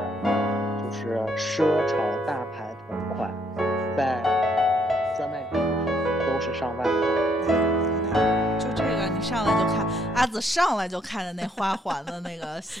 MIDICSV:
0, 0, Header, 1, 2, 480
1, 0, Start_track
1, 0, Key_signature, 3, "minor"
1, 0, Tempo, 670391
1, 193, Time_signature, 4, 2, 24, 8
1, 2112, Tempo, 652174
1, 7489, End_track
2, 0, Start_track
2, 0, Title_t, "Grand piano"
2, 0, Program_c, 0, 0
2, 0, Control_c, 0, 64, 127
2, 0, Note_on_c, 0, 42, 44
2, 0, Note_on_c, 0, 57, 36
2, 0, Note_on_c, 0, 61, 37
2, 0, Note_on_c, 0, 69, 53
2, 0, Note_on_c, 0, 73, 52
2, 0, Note_on_c, 0, 74, 58
2, 0, Note_on_c, 0, 76, 67
2, 0, Note_on_c, 0, 78, 70
2, 156, Note_off_c, 0, 42, 0
2, 157, Note_off_c, 0, 69, 0
2, 157, Note_off_c, 0, 73, 0
2, 161, Note_on_c, 0, 44, 45
2, 162, Note_off_c, 0, 57, 0
2, 165, Note_off_c, 0, 61, 0
2, 170, Note_on_c, 0, 56, 37
2, 178, Note_on_c, 0, 59, 38
2, 178, Note_on_c, 0, 77, 71
2, 180, Note_off_c, 0, 78, 0
2, 185, Note_on_c, 0, 71, 57
2, 186, Note_on_c, 0, 73, 55
2, 187, Note_on_c, 0, 61, 38
2, 206, Control_c, 0, 64, 0
2, 208, Note_off_c, 0, 76, 0
2, 212, Note_off_c, 0, 74, 0
2, 323, Control_c, 0, 64, 127
2, 888, Note_off_c, 0, 71, 0
2, 888, Note_off_c, 0, 73, 0
2, 912, Note_on_c, 0, 73, 62
2, 913, Note_off_c, 0, 77, 0
2, 1144, Note_on_c, 0, 71, 71
2, 1152, Note_on_c, 0, 68, 49
2, 1154, Note_off_c, 0, 73, 0
2, 1157, Note_on_c, 0, 65, 51
2, 1265, Note_off_c, 0, 68, 0
2, 1268, Note_off_c, 0, 65, 0
2, 1270, Note_off_c, 0, 71, 0
2, 1278, Note_on_c, 0, 73, 59
2, 1388, Note_on_c, 0, 71, 57
2, 1395, Note_off_c, 0, 73, 0
2, 1628, Note_off_c, 0, 71, 0
2, 2066, Note_off_c, 0, 44, 0
2, 2071, Note_off_c, 0, 56, 0
2, 2075, Note_off_c, 0, 59, 0
2, 2079, Note_off_c, 0, 61, 0
2, 2084, Note_on_c, 0, 42, 45
2, 2093, Note_on_c, 0, 57, 38
2, 2123, Control_c, 0, 64, 0
2, 2241, Control_c, 0, 64, 127
2, 2553, Note_off_c, 0, 42, 0
2, 2559, Note_off_c, 0, 57, 0
2, 2564, Note_on_c, 0, 42, 44
2, 2570, Note_on_c, 0, 57, 37
2, 2580, Note_on_c, 0, 73, 64
2, 2588, Note_on_c, 0, 66, 47
2, 2588, Note_on_c, 0, 69, 50
2, 3041, Note_off_c, 0, 66, 0
2, 3042, Note_off_c, 0, 69, 0
2, 3063, Note_off_c, 0, 73, 0
2, 3064, Note_on_c, 0, 78, 77
2, 3073, Note_on_c, 0, 69, 59
2, 3074, Note_on_c, 0, 73, 55
2, 3185, Note_off_c, 0, 69, 0
2, 3186, Note_off_c, 0, 73, 0
2, 3189, Note_off_c, 0, 78, 0
2, 3198, Note_on_c, 0, 76, 66
2, 3307, Note_on_c, 0, 78, 74
2, 3316, Note_off_c, 0, 76, 0
2, 3546, Note_on_c, 0, 76, 75
2, 3550, Note_off_c, 0, 78, 0
2, 3988, Note_off_c, 0, 42, 0
2, 3991, Note_off_c, 0, 57, 0
2, 4001, Note_on_c, 0, 40, 47
2, 4012, Note_on_c, 0, 52, 40
2, 4016, Note_on_c, 0, 56, 41
2, 4022, Note_on_c, 0, 74, 74
2, 4028, Note_off_c, 0, 76, 0
2, 4028, Note_on_c, 0, 59, 40
2, 4046, Control_c, 0, 64, 0
2, 4178, Control_c, 0, 64, 127
2, 4261, Note_on_c, 0, 73, 70
2, 4263, Note_off_c, 0, 74, 0
2, 4384, Note_off_c, 0, 73, 0
2, 4395, Note_on_c, 0, 71, 69
2, 4505, Note_on_c, 0, 73, 70
2, 4511, Note_off_c, 0, 71, 0
2, 4978, Note_on_c, 0, 71, 80
2, 4984, Note_on_c, 0, 64, 63
2, 4984, Note_on_c, 0, 68, 58
2, 4990, Note_off_c, 0, 73, 0
2, 5004, Control_c, 0, 64, 0
2, 5098, Note_off_c, 0, 64, 0
2, 5099, Note_off_c, 0, 68, 0
2, 5104, Note_off_c, 0, 71, 0
2, 5109, Note_on_c, 0, 73, 70
2, 5110, Control_c, 0, 64, 127
2, 5214, Note_on_c, 0, 74, 72
2, 5229, Note_off_c, 0, 73, 0
2, 5421, Note_off_c, 0, 40, 0
2, 5427, Note_off_c, 0, 52, 0
2, 5429, Note_off_c, 0, 56, 0
2, 5434, Note_on_c, 0, 40, 50
2, 5435, Note_off_c, 0, 59, 0
2, 5443, Note_on_c, 0, 52, 43
2, 5450, Note_on_c, 0, 56, 44
2, 5453, Note_on_c, 0, 76, 81
2, 5459, Note_off_c, 0, 74, 0
2, 5462, Note_on_c, 0, 59, 44
2, 5462, Note_on_c, 0, 71, 59
2, 5463, Note_on_c, 0, 68, 61
2, 5911, Note_off_c, 0, 68, 0
2, 5911, Note_off_c, 0, 71, 0
2, 5912, Note_off_c, 0, 40, 0
2, 5913, Note_on_c, 0, 33, 55
2, 5916, Note_off_c, 0, 52, 0
2, 5920, Note_off_c, 0, 56, 0
2, 5926, Note_off_c, 0, 59, 0
2, 5927, Note_on_c, 0, 52, 44
2, 5933, Note_on_c, 0, 57, 44
2, 5936, Note_off_c, 0, 76, 0
2, 5936, Note_on_c, 0, 78, 89
2, 5940, Note_on_c, 0, 73, 65
2, 5942, Note_on_c, 0, 61, 44
2, 5945, Note_on_c, 0, 69, 66
2, 5956, Control_c, 0, 64, 0
2, 6083, Control_c, 0, 64, 127
2, 6381, Note_off_c, 0, 33, 0
2, 6387, Note_off_c, 0, 73, 0
2, 6389, Note_off_c, 0, 52, 0
2, 6389, Note_off_c, 0, 69, 0
2, 6392, Note_on_c, 0, 33, 51
2, 6394, Note_off_c, 0, 57, 0
2, 6399, Note_off_c, 0, 61, 0
2, 6400, Note_on_c, 0, 52, 42
2, 6405, Note_on_c, 0, 57, 45
2, 6410, Note_on_c, 0, 61, 43
2, 6412, Note_on_c, 0, 76, 62
2, 6415, Note_off_c, 0, 78, 0
2, 6415, Note_on_c, 0, 69, 50
2, 6416, Note_on_c, 0, 73, 52
2, 6882, Note_off_c, 0, 33, 0
2, 6885, Note_off_c, 0, 69, 0
2, 6885, Note_off_c, 0, 73, 0
2, 6890, Note_off_c, 0, 52, 0
2, 6893, Note_on_c, 0, 33, 54
2, 6894, Note_off_c, 0, 57, 0
2, 6896, Note_off_c, 0, 61, 0
2, 6901, Note_on_c, 0, 52, 44
2, 6906, Note_off_c, 0, 76, 0
2, 6909, Note_on_c, 0, 85, 89
2, 6910, Note_on_c, 0, 57, 47
2, 6916, Note_on_c, 0, 61, 44
2, 6917, Note_on_c, 0, 76, 70
2, 6917, Note_on_c, 0, 81, 69
2, 7483, Note_off_c, 0, 76, 0
2, 7483, Note_off_c, 0, 81, 0
2, 7489, Note_off_c, 0, 33, 0
2, 7489, Note_off_c, 0, 52, 0
2, 7489, Note_off_c, 0, 57, 0
2, 7489, Note_off_c, 0, 61, 0
2, 7489, Note_off_c, 0, 85, 0
2, 7489, End_track
0, 0, End_of_file